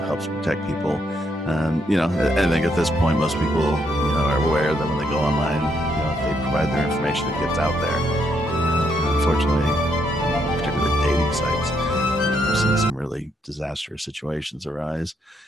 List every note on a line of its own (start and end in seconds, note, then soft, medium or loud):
0.00 1.90 G2 soft
0.00 1.94 G2 medium
0.00 1.90 D4 soft
0.00 1.95 D4 soft
0.00 2.08 D4 soft
0.00 0.32 G4 soft
0.00 2.09 G4 soft
0.00 1.80 B4 medium
0.39 0.66 D4 medium
0.68 0.83 E4 medium
0.85 0.99 F4 medium
0.97 1.12 G4 medium
1.11 1.26 A4 medium
1.26 1.55 G4 medium
1.55 1.84 F4 medium
1.86 2.15 E4 medium
2.10 3.24 C4 medium
2.10 3.25 E4 medium
2.10 3.26 G4 medium
2.10 3.25 C5 medium
2.10 2.29 E5 medium
2.14 2.68 C2 medium
2.14 2.69 C2 medium
2.14 2.69 G4 medium
2.14 2.28 E5 medium
2.27 2.41 F5 medium
2.27 2.44 F5 medium
2.42 2.49 G5 medium
2.42 2.72 G5 medium
2.70 3.29 E1 medium
2.70 3.26 E2 medium
2.70 3.29 E2 medium
2.70 3.02 A5 medium
2.70 3.01 A5 medium
2.74 3.31 E4 medium
3.01 3.16 B5 medium
3.14 3.31 C6 medium
3.14 3.30 C6 medium
3.25 4.39 B3 medium
3.25 4.40 F4 medium
3.25 4.41 G4 medium
3.25 3.60 B5 medium
3.30 3.84 D2 medium
3.30 3.87 D2 medium
3.30 3.86 F4 medium
3.30 4.43 B4 medium
3.30 3.59 B5 medium
3.58 3.72 A5 medium
3.58 3.73 A5 medium
3.73 3.87 G5 medium
3.85 4.44 D2 medium
3.85 4.41 D3 medium
3.85 4.44 D3 medium
3.85 4.45 G4 medium
3.85 4.29 D6 loud
3.85 4.30 D6 medium
4.30 4.45 B5 medium
4.40 6.69 C4 soft
4.40 6.69 E4 soft
4.40 6.70 G4 soft
4.40 4.73 C6 medium
4.44 4.98 C2 medium
4.44 5.03 C2 medium
4.44 6.75 E4 medium
4.44 5.03 A4 medium
4.44 4.52 C6 medium
4.74 4.87 A5 medium
4.74 4.88 A5 medium
4.87 5.02 B5 medium
4.87 5.03 B5 medium
5.02 5.56 D2 medium
5.02 5.59 D2 medium
5.02 5.59 G4 medium
5.02 5.30 C6 medium
5.02 5.09 C6 medium
5.31 5.48 B5 medium
5.31 5.46 B5 medium
5.45 5.60 A5 medium
5.60 6.16 E1 medium
5.60 6.17 E2 medium
5.60 6.14 E2 medium
5.60 6.17 G4 medium
5.60 5.88 G5 medium
5.60 5.91 G5 medium
5.89 6.16 F5 medium
5.89 6.18 F5 medium
6.17 6.74 C2 medium
6.17 6.72 C2 medium
6.17 6.74 C5 medium
6.17 6.44 E5 medium
6.17 6.46 E5 medium
6.45 6.76 G5 medium
6.45 6.75 G5 medium
6.71 7.32 D2 medium
6.71 7.85 A3 medium
6.71 7.86 D4 medium
6.71 7.86 F4 medium
6.71 6.91 F5 medium
6.75 7.33 D2 medium
6.75 7.29 D2 medium
6.75 7.32 F4 medium
6.75 7.33 A4 medium
6.75 6.81 F5 loud
6.89 7.03 G5 medium
6.89 6.96 G5 medium
7.04 7.20 A5 medium
7.04 7.19 A5 medium
7.18 7.31 C6 medium
7.18 7.33 C6 medium
7.32 7.89 F1 medium
7.32 7.89 F2 medium
7.32 7.86 F2 medium
7.32 7.91 D4 medium
7.32 7.90 D5 medium
7.32 7.49 B5 medium
7.32 7.39 B5 medium
7.48 7.63 D6 medium
7.48 7.54 D6 medium
7.61 7.74 C6 medium
7.61 7.76 C6 medium
7.75 7.81 D6 medium
7.75 7.90 D6 medium
7.86 8.46 E1 medium
7.86 8.46 E2 medium
7.86 8.99 A3 medium
7.86 9.00 C#4 medium
7.86 9.01 G4 medium
7.86 7.95 C#6 medium
7.91 8.44 E2 medium
7.91 8.47 A4 medium
7.91 8.48 C#5 medium
7.91 8.19 C#6 loud
8.19 8.35 B5 medium
8.19 8.25 B5 medium
8.33 8.49 A5 medium
8.33 8.48 A5 medium
8.47 9.04 E2 medium
8.47 9.04 E3 medium
8.47 9.01 E3 medium
8.47 9.06 G4 medium
8.47 9.03 A4 medium
8.47 8.92 E6 medium
8.47 8.91 E6 loud
8.91 9.05 C#6 medium
9.02 9.61 D2 medium
9.02 9.59 A3 medium
9.02 11.29 D4 medium
9.02 11.30 F4 medium
9.02 9.63 F4 medium
9.02 9.61 A4 medium
9.02 9.32 D6 medium
9.02 9.34 D6 loud
9.06 9.59 D2 medium
9.33 9.46 B5 medium
9.33 9.39 B5 medium
9.47 9.60 C6 medium
9.47 9.53 C6 medium
9.61 10.18 E1 medium
9.61 10.19 E2 medium
9.61 10.16 E2 medium
9.61 11.92 A4 medium
9.61 10.18 D5 medium
9.61 9.90 D6 medium
9.61 9.90 D6 loud
9.91 10.06 C6 medium
9.91 9.97 C6 medium
10.05 10.17 B5 medium
10.05 10.19 B5 medium
10.18 10.76 F1 medium
10.18 10.76 F2 medium
10.18 10.73 F2 medium
10.18 11.32 D5 medium
10.18 10.33 A5 medium
10.18 10.34 A5 loud
10.33 10.39 F5 medium
10.33 10.48 F5 medium
10.48 10.54 G5 medium
10.48 10.77 G5 medium
10.75 11.34 D2 medium
10.75 11.31 D2 medium
10.75 11.06 D6 medium
10.75 11.05 D6 loud
11.05 11.21 C6 medium
11.05 11.20 C6 loud
11.19 11.32 B5 medium
11.19 11.35 B5 medium
11.30 12.42 C4 medium
11.30 12.43 G4 medium
11.30 12.44 C5 medium
11.30 12.47 C5 medium
11.30 11.63 C6 medium
11.34 11.90 E1 medium
11.34 11.87 E2 medium
11.34 11.91 E2 medium
11.34 11.62 C6 loud
11.62 11.75 E6 medium
11.62 11.78 E6 loud
11.76 11.91 D6 medium
11.76 11.84 D6 loud
11.90 12.44 C2 medium
11.90 12.48 C2 medium
11.90 12.47 G4 medium
11.90 12.18 E6 medium
11.90 12.20 E6 loud
12.19 12.36 G6 medium
12.19 12.26 G6 loud
12.33 12.75 F6 loud
12.33 12.79 F6 medium
12.43 12.90 C4 medium
12.43 12.90 F4 medium
12.43 12.90 C5 medium
12.48 12.90 A1 medium
12.48 12.90 A2 medium
12.48 12.90 F4 medium
12.48 12.90 C5 medium
12.76 12.90 E6 loud
12.76 12.90 E6 medium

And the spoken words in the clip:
helps protect people. Um, you know, I think at this point most people you know are aware that when they go online, you know, if they provide their information, it gets out there. Uh, and unfortunately, uh, you know, particularly with dating sites, uh, we've seen some really disastrous situations arise.